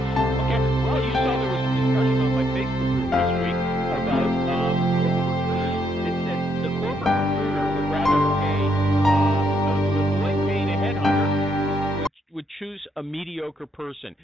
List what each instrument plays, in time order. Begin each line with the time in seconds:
Already playing: double bass section C2, grand piano C2 E5, cello section C3, viola section C4, violin section A4 C5
0.16 grand piano C3 A5
1.15 grand piano G5
3.11 double bass section F1, cello section F2, grand piano F2 F5, viola section A3, violin section G4 C5
4.12 grand piano C3
7.06 double bass section G1, cello section G2, grand piano G2 G5, viola section D4, violin section G4 A#4
8.05 grand piano D3 C6
9.05 grand piano A#5
11.04 double bass section G1, grand piano G2 G5, cello section G2, viola section D4, violin section G4 A#4